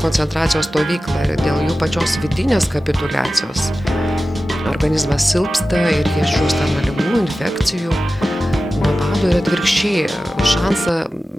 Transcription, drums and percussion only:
0.01 closed hi-hat
0.15 kick, closed hi-hat, muted conga
0.45 kick, closed hi-hat, muted conga
0.62 closed hi-hat, high conga
0.77 cross-stick, closed hi-hat, high conga
1.07 closed hi-hat, muted conga, high conga, low conga
1.25 kick, closed hi-hat
1.38 kick, closed hi-hat, muted conga, low conga
1.56 closed hi-hat
1.69 closed hi-hat, muted conga
1.86 closed hi-hat, high conga
2.00 cross-stick, closed hi-hat, muted conga
2.17 high conga
2.31 kick, closed hi-hat, muted conga, low conga
2.48 closed hi-hat
2.63 kick, closed hi-hat, muted conga
2.94 kick, closed hi-hat, muted conga
3.10 closed hi-hat, high conga
3.25 cross-stick, closed hi-hat, muted conga, high conga
3.56 closed hi-hat, muted conga, high conga, low conga
3.74 closed hi-hat
3.87 kick, closed hi-hat, muted conga, low conga
4.18 cross-stick, closed hi-hat, muted conga
4.35 closed hi-hat, high conga
4.49 cross-stick, closed hi-hat, muted conga
4.66 high conga
4.80 kick, closed hi-hat, low conga
4.98 closed hi-hat
5.12 kick
5.60 high conga
5.75 muted conga, high conga
5.91 snare
6.06 snare, muted conga, high conga, low conga
6.22 snare
6.36 kick, crash, muted conga, low conga
6.54 closed hi-hat
6.67 snare, closed hi-hat, muted conga
6.84 kick, closed hi-hat, high conga
6.99 snare, muted conga
7.15 closed hi-hat, high conga
7.29 closed hi-hat, low conga
7.47 closed hi-hat
7.61 kick, closed hi-hat, muted conga
7.78 closed hi-hat
7.92 kick, closed hi-hat, muted conga
8.09 closed hi-hat
8.22 snare, muted conga, high conga
8.41 closed hi-hat
8.53 kick, closed hi-hat, high conga, low conga
8.71 closed hi-hat
8.84 kick, closed hi-hat, muted conga, low conga
9.01 closed hi-hat
9.14 snare, closed hi-hat, muted conga
9.32 kick, closed hi-hat, high conga
9.46 snare, muted conga
9.62 closed hi-hat, high conga
9.77 open hi-hat, low conga
9.94 closed hi-hat
10.08 closed hi-hat
10.25 closed hi-hat
10.39 kick, closed hi-hat, muted conga
10.57 closed hi-hat
10.70 snare, muted conga, high conga

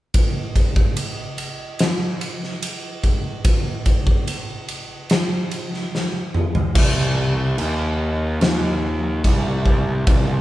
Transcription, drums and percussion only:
0.14 kick, ride
0.56 kick, ride
0.76 kick
0.97 ride
1.38 ride
1.79 snare, ride
2.21 ride
2.43 snare
2.63 ride
3.03 kick, ride
3.45 kick, ride
3.86 kick, ride
4.07 kick
4.27 ride
4.68 ride
5.10 snare, ride
5.51 ride
5.74 snare
5.95 snare
6.34 mid tom
6.55 floor tom
6.75 kick, crash
7.58 crash
8.41 snare, crash
9.24 kick, crash
9.66 kick
10.07 kick, crash

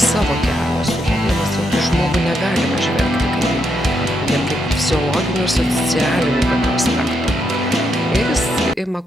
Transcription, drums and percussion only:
0.01 snare, open hi-hat
0.22 kick
0.43 kick, open hi-hat
0.87 snare, open hi-hat
1.08 kick
1.29 kick, open hi-hat
1.72 snare, open hi-hat
1.93 kick
2.14 kick, ride
2.35 ride
2.56 snare, ride
2.77 ride
2.99 kick, ride
3.19 kick, ride
3.42 snare, ride
3.64 ride
3.84 kick, ride
4.07 ride
4.28 snare, ride
4.50 ride
4.71 kick, ride
4.92 kick, ride
5.13 snare, ride
5.36 ride
5.56 kick, ride
5.78 ride
6.00 snare, ride
6.22 ride
6.42 kick, ride
6.64 kick, ride
6.86 snare, ride
7.07 ride
7.28 kick, ride
7.50 ride
7.72 snare, ride
7.93 ride
8.15 kick, ride
8.36 kick, ride
8.58 snare, ride

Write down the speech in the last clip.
savo kelio, suvokdamas, jog į žmogų negalima žvelgti kaip į, vien kaip fiziologinių ir socialinių tokių aspektų ir jis ima